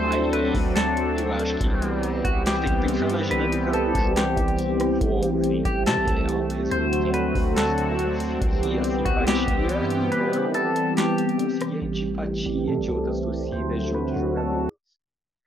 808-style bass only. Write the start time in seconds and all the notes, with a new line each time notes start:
Already playing: D2
0.55 D2
1.61 C2
2.25 C2
2.67 C2
2.99 G2
3.31 C2
3.95 C2
4.37 C2
5.01 A1
5.65 A1
5.86 C3
5.97 A1
6.07 C2
6.71 D2
7.35 D2
8.42 C2
9.06 C2
9.48 C2
9.80 G2
11.82 A1
12.46 A1
12.67 C3
12.78 A1
12.88 C2
13.52 D2
14.16 D2